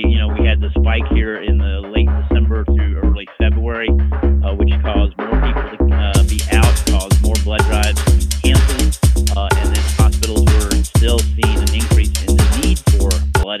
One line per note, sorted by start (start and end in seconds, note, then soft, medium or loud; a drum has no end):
0.04 0.34 C#2 medium
0.14 closed hi-hat medium
0.28 snare medium
0.39 0.71 C#2 medium
0.39 closed hi-hat medium
0.62 closed hi-hat medium
0.76 1.06 C#2 medium
0.87 closed hi-hat medium
1.00 snare medium
1.11 1.21 B1 medium
1.11 closed hi-hat medium
1.35 closed hi-hat medium
1.48 1.78 C#2 medium
1.59 closed hi-hat medium
1.83 closed hi-hat medium
1.96 2.26 C#2 medium
2.07 snare soft
2.07 open hi-hat medium
2.31 2.63 C#2 medium
2.31 closed hi-hat medium
2.44 closed hi-hat soft
2.55 closed hi-hat medium
2.68 2.98 C#2 medium
2.79 closed hi-hat medium
3.03 3.13 B1 medium
3.03 closed hi-hat medium
3.27 closed hi-hat medium
3.40 3.70 C#2 medium
3.51 closed hi-hat medium
3.75 closed hi-hat medium
3.88 4.19 C#2 medium
3.99 closed hi-hat medium
4.12 snare soft
4.23 4.55 C#2 medium
4.23 closed hi-hat medium
4.47 closed hi-hat medium
4.60 4.90 C#2 medium
4.71 closed hi-hat medium
4.84 snare soft
4.95 5.05 B1 medium
4.95 closed hi-hat medium
5.19 snare loud
5.19 closed hi-hat medium
5.32 5.62 G#1 medium
5.32 snare medium
5.32 closed hi-hat medium
5.42 snare loud
5.42 closed hi-hat medium
5.56 snare loud
5.56 closed hi-hat medium
5.67 closed hi-hat medium
5.80 6.11 C#2 loud
5.91 snare soft
5.91 open hi-hat medium
6.15 6.47 C#2 loud
6.15 kick loud
6.15 closed hi-hat medium
6.15 cabasa medium
6.28 closed hi-hat soft
6.28 cabasa soft
6.39 closed hi-hat medium
6.52 6.83 C#2 medium
6.52 cabasa soft
6.63 kick loud
6.63 snare loud
6.63 closed hi-hat medium
6.63 cabasa medium
6.76 cabasa soft
6.87 6.97 B1 loud
6.87 closed hi-hat medium
7.00 cabasa soft
7.11 kick loud
7.11 closed hi-hat medium
7.11 cabasa medium
7.24 7.55 C#2 medium
7.24 cabasa soft
7.35 closed hi-hat medium
7.59 kick loud
7.59 cross-stick loud
7.59 snare loud
7.59 closed hi-hat medium
7.59 cabasa medium
7.72 8.02 C#2 medium
7.72 cabasa soft
7.83 closed hi-hat medium
7.96 snare medium
7.96 cabasa soft
8.07 8.39 C#2 loud
8.07 kick loud
8.07 closed hi-hat medium
8.07 cabasa medium
8.20 cabasa soft
8.31 closed hi-hat medium
8.31 closed hi-hat loud
8.44 8.74 C#2 medium
8.44 cabasa soft
8.55 kick loud
8.55 snare loud
8.55 closed hi-hat medium
8.55 cabasa medium
8.68 snare medium
8.68 cabasa soft
8.79 8.89 B1 loud
8.79 closed hi-hat medium
8.92 cabasa soft
9.03 kick loud
9.03 closed hi-hat medium
9.03 cabasa medium
9.16 9.47 C#2 medium
9.16 cabasa soft
9.27 closed hi-hat medium
9.51 kick loud
9.51 cross-stick loud
9.51 snare loud
9.51 closed hi-hat medium
9.51 cabasa medium
9.64 9.95 C#2 medium
9.64 cabasa soft
9.75 snare soft
9.75 closed hi-hat medium
9.75 open hi-hat medium
9.88 cabasa soft
9.99 10.31 C#2 loud
9.99 kick loud
9.99 closed hi-hat loud
9.99 cabasa medium
10.12 closed hi-hat soft
10.12 cabasa soft
10.23 closed hi-hat medium
10.23 closed hi-hat loud
10.36 10.67 C#2 medium
10.36 cabasa soft
10.47 kick loud
10.47 snare loud
10.47 closed hi-hat medium
10.47 cabasa medium
10.60 cabasa soft
10.71 10.81 B1 loud
10.71 closed hi-hat loud
10.71 closed hi-hat medium
10.84 cabasa soft
10.95 kick loud
10.95 closed hi-hat medium
10.95 cabasa medium
11.08 11.39 C#2 medium
11.08 cabasa soft
11.18 closed hi-hat medium
11.18 closed hi-hat loud
11.43 kick loud
11.43 cross-stick loud
11.43 snare loud
11.43 closed hi-hat medium
11.43 cabasa medium
11.56 11.87 C#2 medium
11.56 cabasa soft
11.67 closed hi-hat medium
11.80 snare soft
11.80 cabasa soft
11.91 12.23 C#2 loud
11.91 kick loud
11.91 closed hi-hat medium
11.91 cabasa medium
12.04 cabasa soft
12.15 closed hi-hat loud
12.15 closed hi-hat medium
12.28 12.59 C#2 medium
12.28 cabasa soft
12.39 kick loud
12.39 snare loud
12.39 closed hi-hat medium
12.39 cabasa medium
12.52 snare medium
12.52 cabasa soft
12.63 12.73 B1 loud
12.63 closed hi-hat medium
12.76 cabasa soft
12.87 kick loud
12.87 closed hi-hat medium
12.87 cabasa medium
13.00 13.31 C#2 medium
13.00 cabasa soft
13.11 closed hi-hat medium
13.35 kick loud
13.35 cross-stick loud
13.35 snare loud
13.35 closed hi-hat medium
13.35 cabasa medium